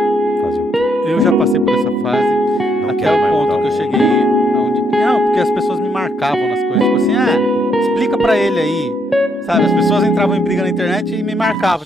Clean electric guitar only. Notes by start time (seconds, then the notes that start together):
Already playing: G#4
0.74 B4
1.34 A#4
1.68 B4
2.13 G#4
2.60 F#4
3.06 G#4
3.94 G4
4.00 G#4
4.93 G#4
6.33 F#4
6.81 B4
7.27 B4
7.73 A#4
8.20 B4
9.12 C#5
9.59 G#4